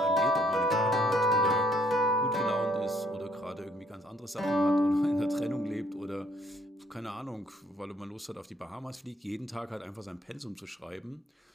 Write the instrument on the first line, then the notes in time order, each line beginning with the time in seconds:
guzheng
Already playing: E4 A4 B4 D5
0.16 G4
0.35 G4
0.53 B4
0.70 A2 A4
0.92 G4
1.12 B4
1.31 G4
1.45 A4
1.50 G4
1.72 A4
1.91 B4
2.34 G3 G4
4.38 G3
4.43 D4
4.48 G4